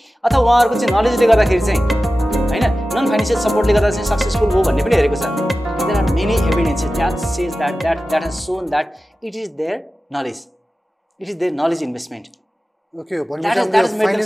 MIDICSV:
0, 0, Header, 1, 7, 480
1, 0, Start_track
1, 0, Key_signature, -5, "minor"
1, 0, Tempo, 576923
1, 254, Time_signature, 4, 2, 24, 8
1, 10588, End_track
2, 0, Start_track
2, 0, Title_t, "Felt piano"
2, 0, Program_c, 0, 0
2, 610, Note_on_c, 0, 56, 80
2, 616, Note_on_c, 0, 61, 70
2, 621, Note_on_c, 0, 63, 68
2, 626, Note_on_c, 0, 72, 85
2, 940, Note_off_c, 0, 56, 0
2, 944, Note_off_c, 0, 61, 0
2, 947, Note_off_c, 0, 63, 0
2, 949, Note_off_c, 0, 72, 0
2, 953, Note_on_c, 0, 56, 80
2, 976, Note_on_c, 0, 63, 75
2, 986, Note_on_c, 0, 72, 92
2, 1541, Note_off_c, 0, 56, 0
2, 1552, Note_off_c, 0, 63, 0
2, 1557, Note_off_c, 0, 72, 0
2, 1572, Note_on_c, 0, 56, 98
2, 1584, Note_on_c, 0, 63, 90
2, 1590, Note_on_c, 0, 72, 99
2, 1902, Note_off_c, 0, 56, 0
2, 1908, Note_off_c, 0, 63, 0
2, 1911, Note_off_c, 0, 72, 0
2, 1920, Note_on_c, 0, 56, 97
2, 1932, Note_on_c, 0, 61, 90
2, 1942, Note_on_c, 0, 63, 91
2, 1952, Note_on_c, 0, 72, 103
2, 2504, Note_off_c, 0, 56, 0
2, 2510, Note_off_c, 0, 61, 0
2, 2515, Note_off_c, 0, 63, 0
2, 2520, Note_off_c, 0, 72, 0
2, 2532, Note_on_c, 0, 56, 88
2, 2537, Note_on_c, 0, 61, 75
2, 2542, Note_on_c, 0, 63, 78
2, 2548, Note_on_c, 0, 72, 96
2, 2862, Note_off_c, 0, 56, 0
2, 2865, Note_off_c, 0, 61, 0
2, 2867, Note_off_c, 0, 63, 0
2, 2870, Note_off_c, 0, 72, 0
2, 2875, Note_on_c, 0, 56, 87
2, 2899, Note_on_c, 0, 63, 78
2, 2910, Note_on_c, 0, 72, 89
2, 3818, Note_off_c, 0, 56, 0
2, 3830, Note_off_c, 0, 63, 0
2, 3835, Note_off_c, 0, 72, 0
2, 3836, Note_on_c, 0, 54, 76
2, 3853, Note_on_c, 0, 63, 70
2, 3871, Note_on_c, 0, 73, 86
2, 4422, Note_off_c, 0, 54, 0
2, 4431, Note_off_c, 0, 63, 0
2, 4440, Note_off_c, 0, 73, 0
2, 4456, Note_on_c, 0, 54, 80
2, 4463, Note_on_c, 0, 63, 75
2, 4472, Note_on_c, 0, 73, 91
2, 4784, Note_off_c, 0, 54, 0
2, 4788, Note_off_c, 0, 63, 0
2, 4792, Note_off_c, 0, 73, 0
2, 4798, Note_on_c, 0, 54, 88
2, 4814, Note_on_c, 0, 63, 79
2, 4831, Note_on_c, 0, 85, 96
2, 5383, Note_off_c, 0, 54, 0
2, 5391, Note_off_c, 0, 63, 0
2, 5400, Note_off_c, 0, 85, 0
2, 5414, Note_on_c, 0, 54, 96
2, 5423, Note_on_c, 0, 63, 93
2, 5430, Note_on_c, 0, 85, 106
2, 5743, Note_off_c, 0, 54, 0
2, 5747, Note_off_c, 0, 63, 0
2, 5751, Note_off_c, 0, 85, 0
2, 5759, Note_on_c, 0, 54, 101
2, 5774, Note_on_c, 0, 63, 90
2, 5790, Note_on_c, 0, 73, 106
2, 6344, Note_off_c, 0, 54, 0
2, 6351, Note_off_c, 0, 63, 0
2, 6359, Note_off_c, 0, 73, 0
2, 6373, Note_on_c, 0, 54, 90
2, 6381, Note_on_c, 0, 63, 80
2, 6389, Note_on_c, 0, 73, 101
2, 6703, Note_off_c, 0, 54, 0
2, 6707, Note_off_c, 0, 63, 0
2, 6711, Note_off_c, 0, 73, 0
2, 6725, Note_on_c, 0, 54, 90
2, 6734, Note_on_c, 0, 63, 84
2, 6741, Note_on_c, 0, 85, 98
2, 7187, Note_off_c, 0, 54, 0
2, 7192, Note_off_c, 0, 63, 0
2, 7195, Note_off_c, 0, 85, 0
2, 7202, Note_on_c, 0, 54, 88
2, 7212, Note_on_c, 0, 63, 75
2, 7219, Note_on_c, 0, 73, 92
2, 7437, Note_off_c, 0, 54, 0
2, 7442, Note_off_c, 0, 63, 0
2, 7446, Note_off_c, 0, 73, 0
2, 10588, End_track
3, 0, Start_track
3, 0, Title_t, "Kora"
3, 0, Program_c, 1, 46
3, 257, Note_on_c, 1, 58, 70
3, 495, Note_on_c, 1, 61, 71
3, 865, Note_on_c, 1, 65, 71
3, 978, Note_on_c, 1, 60, 67
3, 1028, Note_off_c, 1, 61, 0
3, 1344, Note_on_c, 1, 56, 67
3, 1455, Note_on_c, 1, 61, 70
3, 1505, Note_off_c, 1, 60, 0
3, 1692, Note_off_c, 1, 58, 0
3, 1695, Note_on_c, 1, 58, 76
3, 1824, Note_on_c, 1, 63, 69
3, 2124, Note_off_c, 1, 65, 0
3, 2171, Note_off_c, 1, 58, 0
3, 2175, Note_on_c, 1, 58, 72
3, 2413, Note_off_c, 1, 61, 0
3, 2417, Note_on_c, 1, 61, 73
3, 2782, Note_on_c, 1, 65, 73
3, 2894, Note_on_c, 1, 60, 64
3, 2944, Note_off_c, 1, 61, 0
3, 3174, Note_off_c, 1, 63, 0
3, 3252, Note_off_c, 1, 56, 0
3, 3262, Note_on_c, 1, 56, 67
3, 3376, Note_on_c, 1, 61, 65
3, 3426, Note_off_c, 1, 60, 0
3, 3609, Note_off_c, 1, 58, 0
3, 3613, Note_on_c, 1, 58, 78
3, 3744, Note_on_c, 1, 63, 69
3, 4041, Note_off_c, 1, 65, 0
3, 4093, Note_off_c, 1, 58, 0
3, 4096, Note_on_c, 1, 58, 71
3, 4136, Note_off_c, 1, 56, 0
3, 4331, Note_off_c, 1, 61, 0
3, 4335, Note_on_c, 1, 61, 77
3, 4700, Note_on_c, 1, 65, 67
3, 4812, Note_on_c, 1, 60, 71
3, 4862, Note_off_c, 1, 61, 0
3, 5093, Note_off_c, 1, 63, 0
3, 5183, Note_on_c, 1, 56, 68
3, 5293, Note_on_c, 1, 61, 67
3, 5343, Note_off_c, 1, 60, 0
3, 5529, Note_off_c, 1, 58, 0
3, 5532, Note_on_c, 1, 58, 84
3, 5661, Note_on_c, 1, 63, 70
3, 5959, Note_off_c, 1, 65, 0
3, 6009, Note_off_c, 1, 58, 0
3, 6013, Note_on_c, 1, 58, 75
3, 6248, Note_off_c, 1, 61, 0
3, 6252, Note_on_c, 1, 61, 72
3, 6622, Note_on_c, 1, 65, 73
3, 6733, Note_on_c, 1, 60, 69
3, 6783, Note_off_c, 1, 61, 0
3, 7011, Note_off_c, 1, 63, 0
3, 7092, Note_off_c, 1, 56, 0
3, 7102, Note_on_c, 1, 56, 73
3, 7216, Note_on_c, 1, 63, 71
3, 7456, Note_on_c, 1, 61, 83
3, 7506, Note_off_c, 1, 60, 0
3, 7579, Note_off_c, 1, 65, 0
3, 7583, Note_on_c, 1, 65, 72
3, 7618, Note_off_c, 1, 58, 0
3, 7822, Note_on_c, 1, 60, 72
3, 7872, Note_off_c, 1, 61, 0
3, 7976, Note_off_c, 1, 56, 0
3, 8565, Note_off_c, 1, 63, 0
3, 8842, Note_off_c, 1, 65, 0
3, 9320, Note_off_c, 1, 60, 0
3, 10588, End_track
4, 0, Start_track
4, 0, Title_t, "Analog synth pad"
4, 0, Program_c, 2, 89
4, 4095, Note_on_c, 2, 51, 82
4, 4096, Note_on_c, 2, 54, 88
4, 4096, Note_on_c, 2, 58, 72
4, 4096, Note_on_c, 2, 65, 71
4, 7901, Note_off_c, 2, 51, 0
4, 7902, Note_off_c, 2, 54, 0
4, 7902, Note_off_c, 2, 58, 0
4, 7902, Note_off_c, 2, 65, 0
4, 10588, End_track
5, 0, Start_track
5, 0, Title_t, "Analog synth bass"
5, 0, Program_c, 3, 38
5, 254, Note_on_c, 3, 34, 97
5, 343, Note_off_c, 3, 34, 0
5, 1104, Note_on_c, 3, 34, 92
5, 1881, Note_off_c, 3, 34, 0
5, 1934, Note_on_c, 3, 29, 83
5, 2106, Note_off_c, 3, 29, 0
5, 2173, Note_on_c, 3, 34, 101
5, 2263, Note_off_c, 3, 34, 0
5, 3020, Note_on_c, 3, 34, 91
5, 3319, Note_off_c, 3, 34, 0
5, 3374, Note_on_c, 3, 29, 101
5, 3800, Note_off_c, 3, 29, 0
5, 3855, Note_on_c, 3, 32, 92
5, 4026, Note_off_c, 3, 32, 0
5, 4095, Note_on_c, 3, 34, 97
5, 4184, Note_off_c, 3, 34, 0
5, 4940, Note_on_c, 3, 34, 101
5, 5719, Note_off_c, 3, 34, 0
5, 5774, Note_on_c, 3, 29, 85
5, 5946, Note_off_c, 3, 29, 0
5, 6014, Note_on_c, 3, 34, 102
5, 6103, Note_off_c, 3, 34, 0
5, 6862, Note_on_c, 3, 34, 95
5, 7160, Note_off_c, 3, 34, 0
5, 7212, Note_on_c, 3, 32, 102
5, 7302, Note_off_c, 3, 32, 0
5, 10588, End_track
6, 0, Start_track
6, 0, Title_t, "Tabla"
6, 384, Note_on_c, 9, 63, 53
6, 467, Note_off_c, 9, 63, 0
6, 624, Note_on_c, 9, 63, 45
6, 707, Note_off_c, 9, 63, 0
6, 862, Note_on_c, 9, 60, 70
6, 945, Note_off_c, 9, 60, 0
6, 973, Note_on_c, 9, 63, 50
6, 1056, Note_off_c, 9, 63, 0
6, 1216, Note_on_c, 9, 60, 62
6, 1299, Note_off_c, 9, 60, 0
6, 1461, Note_on_c, 9, 64, 94
6, 1544, Note_off_c, 9, 64, 0
6, 1829, Note_on_c, 9, 60, 68
6, 1912, Note_off_c, 9, 60, 0
6, 2060, Note_on_c, 9, 60, 63
6, 2143, Note_off_c, 9, 60, 0
6, 2300, Note_on_c, 9, 63, 50
6, 2383, Note_off_c, 9, 63, 0
6, 2548, Note_on_c, 9, 63, 46
6, 2631, Note_off_c, 9, 63, 0
6, 2786, Note_on_c, 9, 60, 70
6, 2869, Note_off_c, 9, 60, 0
6, 2904, Note_on_c, 9, 63, 51
6, 2987, Note_off_c, 9, 63, 0
6, 3505, Note_on_c, 9, 60, 56
6, 3588, Note_off_c, 9, 60, 0
6, 3742, Note_on_c, 9, 64, 78
6, 3825, Note_off_c, 9, 64, 0
6, 3983, Note_on_c, 9, 60, 57
6, 4066, Note_off_c, 9, 60, 0
6, 4223, Note_on_c, 9, 63, 49
6, 4306, Note_off_c, 9, 63, 0
6, 4474, Note_on_c, 9, 63, 48
6, 4557, Note_off_c, 9, 63, 0
6, 4702, Note_on_c, 9, 60, 76
6, 4785, Note_off_c, 9, 60, 0
6, 4823, Note_on_c, 9, 63, 44
6, 4907, Note_off_c, 9, 63, 0
6, 5061, Note_on_c, 9, 60, 57
6, 5144, Note_off_c, 9, 60, 0
6, 5292, Note_on_c, 9, 64, 101
6, 5375, Note_off_c, 9, 64, 0
6, 5660, Note_on_c, 9, 60, 67
6, 5743, Note_off_c, 9, 60, 0
6, 5903, Note_on_c, 9, 60, 71
6, 5987, Note_off_c, 9, 60, 0
6, 6389, Note_on_c, 9, 63, 45
6, 6472, Note_off_c, 9, 63, 0
6, 6619, Note_on_c, 9, 60, 81
6, 6702, Note_off_c, 9, 60, 0
6, 7338, Note_on_c, 9, 60, 55
6, 7421, Note_off_c, 9, 60, 0
6, 7579, Note_on_c, 9, 64, 83
6, 7662, Note_off_c, 9, 64, 0
6, 7825, Note_on_c, 9, 60, 67
6, 7908, Note_off_c, 9, 60, 0
6, 10588, End_track
7, 0, Start_track
7, 0, Title_t, "Drums"
7, 254, Note_on_c, 9, 36, 100
7, 260, Note_on_c, 9, 82, 41
7, 338, Note_off_c, 9, 36, 0
7, 343, Note_off_c, 9, 82, 0
7, 499, Note_on_c, 9, 82, 67
7, 582, Note_off_c, 9, 82, 0
7, 625, Note_on_c, 9, 82, 29
7, 708, Note_off_c, 9, 82, 0
7, 731, Note_on_c, 9, 37, 72
7, 734, Note_on_c, 9, 36, 100
7, 736, Note_on_c, 9, 82, 38
7, 814, Note_off_c, 9, 37, 0
7, 817, Note_off_c, 9, 36, 0
7, 819, Note_off_c, 9, 82, 0
7, 976, Note_on_c, 9, 82, 74
7, 1060, Note_off_c, 9, 82, 0
7, 1103, Note_on_c, 9, 82, 29
7, 1186, Note_off_c, 9, 82, 0
7, 1214, Note_on_c, 9, 36, 94
7, 1216, Note_on_c, 9, 82, 41
7, 1297, Note_off_c, 9, 36, 0
7, 1300, Note_off_c, 9, 82, 0
7, 1457, Note_on_c, 9, 82, 73
7, 1540, Note_off_c, 9, 82, 0
7, 1580, Note_on_c, 9, 37, 74
7, 1585, Note_on_c, 9, 82, 34
7, 1664, Note_off_c, 9, 37, 0
7, 1669, Note_off_c, 9, 82, 0
7, 1694, Note_on_c, 9, 36, 95
7, 1697, Note_on_c, 9, 82, 39
7, 1777, Note_off_c, 9, 36, 0
7, 1780, Note_off_c, 9, 82, 0
7, 1826, Note_on_c, 9, 82, 28
7, 1909, Note_off_c, 9, 82, 0
7, 1937, Note_on_c, 9, 82, 79
7, 2020, Note_off_c, 9, 82, 0
7, 2067, Note_on_c, 9, 82, 32
7, 2150, Note_off_c, 9, 82, 0
7, 2173, Note_on_c, 9, 36, 106
7, 2179, Note_on_c, 9, 82, 42
7, 2257, Note_off_c, 9, 36, 0
7, 2263, Note_off_c, 9, 82, 0
7, 2418, Note_on_c, 9, 82, 66
7, 2502, Note_off_c, 9, 82, 0
7, 2547, Note_on_c, 9, 82, 32
7, 2630, Note_off_c, 9, 82, 0
7, 2654, Note_on_c, 9, 36, 103
7, 2654, Note_on_c, 9, 37, 72
7, 2659, Note_on_c, 9, 82, 42
7, 2737, Note_off_c, 9, 36, 0
7, 2738, Note_off_c, 9, 37, 0
7, 2743, Note_off_c, 9, 82, 0
7, 2900, Note_on_c, 9, 82, 75
7, 2983, Note_off_c, 9, 82, 0
7, 3027, Note_on_c, 9, 82, 32
7, 3111, Note_off_c, 9, 82, 0
7, 3133, Note_on_c, 9, 36, 103
7, 3141, Note_on_c, 9, 82, 43
7, 3217, Note_off_c, 9, 36, 0
7, 3224, Note_off_c, 9, 82, 0
7, 3379, Note_on_c, 9, 82, 72
7, 3463, Note_off_c, 9, 82, 0
7, 3503, Note_on_c, 9, 37, 77
7, 3508, Note_on_c, 9, 82, 32
7, 3586, Note_off_c, 9, 37, 0
7, 3591, Note_off_c, 9, 82, 0
7, 3614, Note_on_c, 9, 36, 103
7, 3621, Note_on_c, 9, 82, 45
7, 3697, Note_off_c, 9, 36, 0
7, 3704, Note_off_c, 9, 82, 0
7, 3749, Note_on_c, 9, 82, 30
7, 3833, Note_off_c, 9, 82, 0
7, 3861, Note_on_c, 9, 82, 77
7, 3944, Note_off_c, 9, 82, 0
7, 3989, Note_on_c, 9, 82, 33
7, 4072, Note_off_c, 9, 82, 0
7, 4094, Note_on_c, 9, 36, 102
7, 4101, Note_on_c, 9, 82, 47
7, 4177, Note_off_c, 9, 36, 0
7, 4184, Note_off_c, 9, 82, 0
7, 4343, Note_on_c, 9, 82, 72
7, 4426, Note_off_c, 9, 82, 0
7, 4470, Note_on_c, 9, 82, 34
7, 4553, Note_off_c, 9, 82, 0
7, 4574, Note_on_c, 9, 36, 111
7, 4577, Note_on_c, 9, 37, 76
7, 4582, Note_on_c, 9, 82, 44
7, 4657, Note_off_c, 9, 36, 0
7, 4660, Note_off_c, 9, 37, 0
7, 4665, Note_off_c, 9, 82, 0
7, 4822, Note_on_c, 9, 82, 75
7, 4905, Note_off_c, 9, 82, 0
7, 4949, Note_on_c, 9, 82, 31
7, 5032, Note_off_c, 9, 82, 0
7, 5054, Note_on_c, 9, 36, 101
7, 5061, Note_on_c, 9, 82, 45
7, 5138, Note_off_c, 9, 36, 0
7, 5144, Note_off_c, 9, 82, 0
7, 5303, Note_on_c, 9, 82, 77
7, 5386, Note_off_c, 9, 82, 0
7, 5425, Note_on_c, 9, 37, 79
7, 5430, Note_on_c, 9, 82, 36
7, 5508, Note_off_c, 9, 37, 0
7, 5513, Note_off_c, 9, 82, 0
7, 5534, Note_on_c, 9, 36, 107
7, 5541, Note_on_c, 9, 82, 48
7, 5617, Note_off_c, 9, 36, 0
7, 5624, Note_off_c, 9, 82, 0
7, 5669, Note_on_c, 9, 82, 31
7, 5753, Note_off_c, 9, 82, 0
7, 5780, Note_on_c, 9, 82, 80
7, 5863, Note_off_c, 9, 82, 0
7, 5908, Note_on_c, 9, 82, 34
7, 5991, Note_off_c, 9, 82, 0
7, 6014, Note_on_c, 9, 36, 108
7, 6020, Note_on_c, 9, 82, 46
7, 6097, Note_off_c, 9, 36, 0
7, 6103, Note_off_c, 9, 82, 0
7, 6148, Note_on_c, 9, 82, 30
7, 6231, Note_off_c, 9, 82, 0
7, 6258, Note_on_c, 9, 82, 76
7, 6342, Note_off_c, 9, 82, 0
7, 6386, Note_on_c, 9, 82, 33
7, 6469, Note_off_c, 9, 82, 0
7, 6493, Note_on_c, 9, 37, 70
7, 6494, Note_on_c, 9, 36, 107
7, 6498, Note_on_c, 9, 82, 42
7, 6576, Note_off_c, 9, 37, 0
7, 6577, Note_off_c, 9, 36, 0
7, 6581, Note_off_c, 9, 82, 0
7, 6737, Note_on_c, 9, 82, 79
7, 6820, Note_off_c, 9, 82, 0
7, 6865, Note_on_c, 9, 82, 34
7, 6948, Note_off_c, 9, 82, 0
7, 6973, Note_on_c, 9, 36, 100
7, 6976, Note_on_c, 9, 82, 45
7, 7056, Note_off_c, 9, 36, 0
7, 7059, Note_off_c, 9, 82, 0
7, 7105, Note_on_c, 9, 82, 31
7, 7188, Note_off_c, 9, 82, 0
7, 7216, Note_on_c, 9, 82, 76
7, 7299, Note_off_c, 9, 82, 0
7, 7339, Note_on_c, 9, 37, 81
7, 7344, Note_on_c, 9, 82, 33
7, 7422, Note_off_c, 9, 37, 0
7, 7427, Note_off_c, 9, 82, 0
7, 7452, Note_on_c, 9, 36, 111
7, 7456, Note_on_c, 9, 82, 46
7, 7535, Note_off_c, 9, 36, 0
7, 7539, Note_off_c, 9, 82, 0
7, 7585, Note_on_c, 9, 82, 32
7, 7669, Note_off_c, 9, 82, 0
7, 7697, Note_on_c, 9, 82, 82
7, 7780, Note_off_c, 9, 82, 0
7, 7825, Note_on_c, 9, 82, 36
7, 7909, Note_off_c, 9, 82, 0
7, 10588, End_track
0, 0, End_of_file